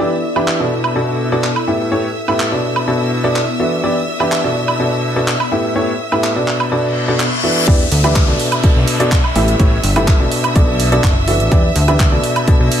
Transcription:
Already playing: B3 E4 A4 D5
0.00 E3 B3 D4 E4 G4 D5 E5 E6
0.36 E3 B3 D4 E4 G4 E5, high woodblock
0.48 clap
0.60 B2 B3 D4 F#4 A4 D5
0.71 B3
0.84 high woodblock
0.96 B2 B3 D4 F#4 A4 D5
1.32 B2 B3 D4 F#4 A4 D5
1.44 clap
1.56 high woodblock
1.68 A2 B3 E4 G4 A4 E5
1.92 A2 B3 E4 G4 A4 C#5
2.28 A2 B3 E4 G4 A4 E5, high woodblock
2.40 clap
2.52 B2 B3 D4 F#4 A4 D5
2.64 B3
2.76 high woodblock
2.88 B2 B3 D4 F#4 A4 D5
3.18 D5
3.24 B2 B3 D4 F#4 A4 D5
3.36 clap
3.60 E3 B3 D4 F#4 A4 E5
3.84 E3 B3 D4 E4 G4 D5
4.20 E3 B3 D4 E4 G4 E5, high woodblock
4.32 clap
4.44 B2 B3 D4 F#4 A4 D5
4.55 B3
4.68 high woodblock
4.80 B2 B3 D4 F#4 A4 D5
5.16 B2 B3 D4 F#4 A4 D5
5.28 clap
5.40 high woodblock
5.52 A2 B3 E4 G4 A4 E5
5.76 A2 B3 E4 G4 A4 C#5
6.12 A2 B3 E4 G4 A4 E5, high woodblock
6.24 clap
6.36 B2 B3 D4 F#4 A4 D5
6.48 B3, clap
6.60 high woodblock
6.72 B2 B3 D4 F#4 A4 D5, reverse cymbal
7.08 B2 B3 D4 F#4 A4 D5
7.20 clap
7.44 E3 B3 D4 F#4 A4 E5
7.68 E2 E3 B3 D4 E4 G4 D5 E5 E6, kick, closed hi-hat, downlifter
7.92 D2, open hi-hat
8.04 E3 B3 D4 E4 G4 E5, closed hi-hat, high woodblock
8.16 kick, clap, closed hi-hat
8.28 B2 B3 D4 F#4 A4 D5
8.40 open hi-hat
8.52 closed hi-hat, high woodblock
8.64 B2 B3 D4 F#4 A4 D5, kick, closed hi-hat
8.76 B1
8.88 open hi-hat
9.00 B2 B3 D4 F#4 A4 D5, closed hi-hat
9.12 kick, clap, closed hi-hat
9.24 high woodblock
9.36 A1 A2 B3 E4 G4 A4 E5, open hi-hat
9.48 closed hi-hat
9.60 A1 A2 B3 E4 G4 A4 C#5, kick, closed hi-hat
9.84 G1, open hi-hat
9.96 A2 B3 E4 G4 A4 E5, closed hi-hat, high woodblock
10.08 kick, clap, closed hi-hat
10.20 B2 B3 D4 F#4 A4 D5
10.32 open hi-hat
10.44 closed hi-hat, high woodblock
10.56 B1 B2 B3 D4 F#4 A4 D5, kick, closed hi-hat
10.80 open hi-hat
10.92 B2 B3 D4 F#4 A4 D5, closed hi-hat
11.04 F#1, kick, clap, closed hi-hat
11.28 E3 B3 D4 F#4 A4 E5, open hi-hat
11.40 A1, closed hi-hat
11.52 E2 E3 B3 D4 E4 G4 D5, kick, closed hi-hat
11.76 D2, open hi-hat
11.88 E3 B3 D4 E4 G4 E5, closed hi-hat, high woodblock
12.00 kick, clap, closed hi-hat
12.12 B2 B3 D4 F#4 A4 D5
12.24 open hi-hat
12.36 closed hi-hat, high woodblock
12.47 B2 B3 D4 F#4 A4 D5, kick, closed hi-hat
12.60 B1
12.72 open hi-hat

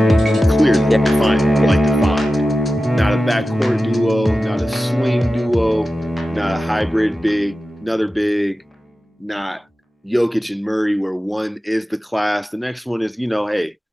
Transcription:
Already playing: A2 A3 A4 C#5 E5
0.10 kick, closed hi-hat
0.18 closed hi-hat
0.26 closed hi-hat, claves
0.34 closed hi-hat
0.41 D2 D3, kick, shaker
0.56 F#4, shaker
0.68 D4
0.74 shaker
0.91 shaker
1.07 clap, shaker
1.23 shaker
1.39 shaker
1.56 shaker
1.70 kick, shaker
1.87 shaker
2.02 kick, shaker
2.18 clap, shaker
2.34 shaker
2.50 shaker
2.66 shaker
2.82 B2, shaker
2.96 B2, kick, shaker
3.20 B3
3.31 shaker
3.45 A2, shaker
3.63 clap, shaker
3.67 A4
3.78 shaker
3.94 D5, shaker
4.10 shaker
4.25 A2, kick, shaker
4.42 shaker
4.57 B2, kick, shaker
4.74 clap, shaker
4.90 shaker
5.06 shaker
5.21 kick, shaker
5.38 shaker
5.53 E2 E3, kick, shaker
5.71 shaker
5.85 shaker
6.02 shaker
6.17 clap, shaker
6.29 G4
6.34 shaker
6.49 shaker
6.65 shaker
6.80 kick, shaker
6.98 shaker
7.12 kick, shaker
7.29 clap
7.46 shaker
7.61 shaker
7.69 shaker
7.77 shaker
7.85 shaker
7.92 G2, shaker
8.08 G3, kick, shaker
8.22 A4, shaker
8.41 shaker
8.51 D4
8.56 D2, shaker
8.72 clap, shaker
8.88 shaker
9.04 shaker
9.16 B4
9.35 D2, kick, shaker
9.51 shaker
9.68 kick, shaker
9.83 D2, clap
10.00 shaker
10.16 shaker
10.31 kick, shaker

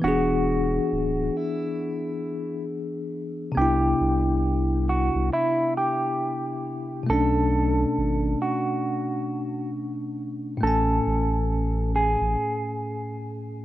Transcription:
0.00 E1 E3 B3 F#4
0.05 D4 G#4
0.92 D1
1.37 E4
3.52 C3 B3
3.56 C2 D4 G4
3.62 E4
4.01 C2
4.89 F#4
5.15 C2
5.33 E4
5.77 G4
7.03 B2 A3
7.09 B1 C#4 D4 A4
7.98 G#1
8.42 F#4
10.57 A2 A3
10.63 A1 C#4 A4
10.67 G#5
11.07 A1
11.96 G#4
12.21 A1

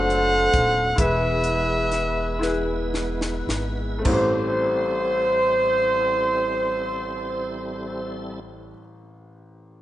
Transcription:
Already playing: F#1 F#3 A3 C4 D4 F4 F#4 A4 C5 F#5
0.10 closed hi-hat
0.54 D#1, kick, closed hi-hat
0.96 E1 E3 G#3 B3 E4 G#4 A#4 B4 E5, kick, closed hi-hat
1.00 B4
1.06 B4
1.44 closed hi-hat
1.92 snare, closed hi-hat
2.39 E4 G#4 B4, snare
2.94 snare
3.21 snare
3.47 G#1, snare
3.99 A3 C4
4.05 A1 G3 C4 E4 A4 C5, kick, floor tom, splash
4.10 G4 C5

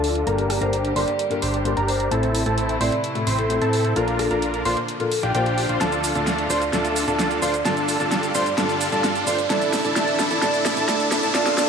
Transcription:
Already playing: D2 D3 F3 A3 D4 F4 A4 A5, riser
0.04 open hi-hat
0.15 closed hi-hat
0.26 G1 G2 G3 A#3 D4 G4 A#4 A#5, closed hi-hat
0.38 closed hi-hat
0.50 cross-stick, open hi-hat
0.61 G1 G2 A#3 D4 G4 A#4 C5 A#5, closed hi-hat
0.73 closed hi-hat
0.85 closed hi-hat
0.96 G1 G2 A#3 D4 G4 A#4 C5 D5 C6, open hi-hat
1.08 D5, closed hi-hat
1.19 closed hi-hat
1.30 G2 A#3 D4 G4 A#4, closed hi-hat
1.42 G1 D4 G4 C5 C6, open hi-hat
1.54 closed hi-hat
1.65 G2 A#3 D4 G4 A#4, closed hi-hat
1.77 G1 D4 G4 A#4 A#5, closed hi-hat
1.88 C5, open hi-hat
2.00 closed hi-hat
2.11 A1 A2 C3 E3 A3 C4 E4 A4 A5, closed hi-hat
2.23 closed hi-hat
2.35 open hi-hat
2.46 A1 A2 A3 C4 E4 A4 A5, closed hi-hat
2.58 closed hi-hat
2.69 closed hi-hat
2.80 A1 A2 A3 C4 E4 A4 C5 D5 C6, open hi-hat
2.92 closed hi-hat
3.04 closed hi-hat
3.15 A2 A3 C4 E4 A4, closed hi-hat
3.27 A1 C4 E4 C5 C6, open hi-hat
3.38 A4, closed hi-hat
3.49 A2 A3 C4 E4 A4, closed hi-hat
3.61 A2 C4 E4 A4 A5, closed hi-hat
3.73 open hi-hat
3.85 closed hi-hat
3.96 A#1 A#2 D3 F3 A#3 D4 F4 A#4 A#5, closed hi-hat
4.08 closed hi-hat
4.19 A4, cross-stick, open hi-hat
4.30 A#1 A#2 A#3 D4 F4 A#4 A#5, closed hi-hat
4.42 closed hi-hat
4.54 closed hi-hat
4.65 A#1 A#2 A#3 D4 F4 A#4 C5 C6, open hi-hat
4.77 closed hi-hat
4.88 closed hi-hat
4.99 A#2 A#3 D4 F4 A4 A#4, closed hi-hat
5.12 open hi-hat
5.23 A#1 D4 F4 G4 G5, closed hi-hat
5.34 A#1 A#2 A#3 D4 F4 G4 A#4 C5 G5, closed hi-hat
5.46 closed hi-hat
5.58 open hi-hat
5.69 A#1 D4 F4 C5 C6, closed hi-hat
5.80 D2 D3 A3 D4 F4 A4 A5, snare, closed hi-hat, shaker
5.92 closed hi-hat, shaker
6.04 open hi-hat, shaker
6.15 D2 D3 A3 D4 F4 A4 A5, closed hi-hat, shaker
6.27 snare, closed hi-hat, shaker
6.38 closed hi-hat
6.49 D2 D3 A3 D4 F4 A4 C5 D5 C6, open hi-hat, shaker
6.62 closed hi-hat, shaker
6.72 D2 D3 A3 D4 F4 A4 A5, snare, closed hi-hat, shaker
6.85 closed hi-hat, shaker
6.96 open hi-hat, shaker
7.07 D2 D3 A3 D4 F4 A4 A5, closed hi-hat, shaker
7.19 snare, closed hi-hat, shaker
7.31 closed hi-hat, shaker
7.42 D2 D3 A3 D4 F4 A4 C5 D5 C6, open hi-hat, shaker
7.54 closed hi-hat, shaker
7.65 G1 D3 G3 A3 D4 F4 G4 A4 A5, snare, closed hi-hat, shaker
7.77 closed hi-hat, shaker
7.88 open hi-hat, shaker
7.99 G1 D3 A3 D4 F4 A4 A5, closed hi-hat, shaker
8.12 snare, closed hi-hat, shaker
8.23 closed hi-hat, shaker
8.34 G1 D3 A3 D4 F4 A4 C5 D5 C6, open hi-hat, shaker
8.46 closed hi-hat, shaker
8.57 G1 D3 A3 D4 F4 A4 A5, snare, closed hi-hat, shaker
8.69 closed hi-hat, shaker
8.81 open hi-hat, shaker
8.92 G2 D3 A3 D4 F4 A4 A5, closed hi-hat, shaker
9.04 snare, closed hi-hat, shaker
9.15 closed hi-hat, shaker
9.26 G2 D3 A3 D4 F4 A4 C5 D5 C6, open hi-hat, shaker
9.39 closed hi-hat, shaker
9.49 A1 C3 D3 E3 A3 D4 E4 A4 D5 A5, snare, closed hi-hat, shaker
9.62 closed hi-hat, shaker
9.73 snare, open hi-hat, shaker
9.84 A1 D3 A3 D4 E4 A4 A5, closed hi-hat, shaker
9.95 A1 D3 A3 D4 E4 A4 D5 A5, snare, closed hi-hat, shaker
10.08 closed hi-hat
10.19 snare, open hi-hat, shaker
10.30 A1 D3 A3 D4 E4 A4 A5, closed hi-hat, shaker
10.42 A1 D3 A3 D4 E4 A4 D5 A5, snare, closed hi-hat, shaker
10.54 closed hi-hat, shaker
10.65 snare, open hi-hat, shaker
10.76 A1 D3 A3 D4 E4 A4 A5, closed hi-hat, shaker
10.88 A2 D3 A3 D4 E4 A4 D5 A5, snare, closed hi-hat, shaker
11.00 closed hi-hat, shaker
11.12 snare, open hi-hat, shaker
11.22 A2 D3 A3 D4 E4 A4 A5, closed hi-hat, shaker
11.34 A#1 D3 F3 A3 A#3 D4 F4 A4 D5 A5, snare, closed hi-hat, shaker
11.46 snare, closed hi-hat, shaker
11.57 A#1 D3 A3 D4 F4 A4 D5 A5, snare, open hi-hat, shaker

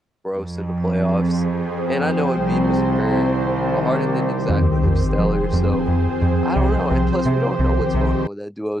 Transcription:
0.35 F2 F3 C4 G#4 C5
2.41 C2 D#3 G4
4.49 F2 F3 C4 G#4 C5, sub drop
4.83 F2
5.18 F2 F3
5.52 F2
5.87 F2
6.21 F2
6.56 C2 C3 D#3 G4
6.91 C2 C3
7.25 C3
7.59 C2 C3
7.94 C2 C3

